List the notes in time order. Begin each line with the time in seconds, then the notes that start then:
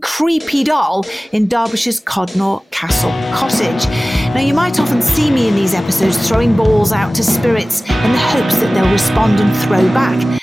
0.40 closed hi-hat
1.03 closed hi-hat
1.65 closed hi-hat
2.28 closed hi-hat
2.89 B2 F#3 B3 D#4 F#4, kick, open hi-hat
3.22 open hi-hat
3.53 snare, open hi-hat
3.84 kick, open hi-hat
4.15 kick, open hi-hat
4.46 open hi-hat
4.78 snare, open hi-hat
5.07 F#2 C#3 E3 A#3 E4, kick, open hi-hat
5.40 open hi-hat
5.71 open hi-hat
6.02 snare, open hi-hat
6.34 kick, open hi-hat
6.65 kick, open hi-hat
6.96 open hi-hat
7.27 snare, open hi-hat
7.59 open hi-hat
7.89 B2 D#3 F#3 B3 D#4, kick, open hi-hat
7.93 B4
8.22 open hi-hat
8.53 snare, open hi-hat
8.83 B2 D#3 F#3 B3 D#4 B4, kick, open hi-hat
9.16 kick, open hi-hat
9.47 open hi-hat
9.78 snare, open hi-hat
10.09 open hi-hat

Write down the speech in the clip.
creepy doll in Derbyshire's Codnor Castle Cottage. Now, you might often see me in these episodes throwing balls out to spirits in the hopes that they'll respond and throw back,